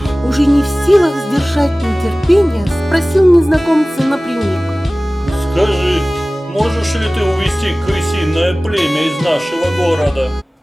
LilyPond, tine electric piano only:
\new Staff \with { instrumentName = "Tine electric piano" } { \time 6/8 \key cis \minor \tempo 4. = 46 <cis cis' e' b' dis''>2. | <e b d' fis' gis'>2. | <cis cis' e' b' dis''>2. | <e b d' fis' gis'>2. | }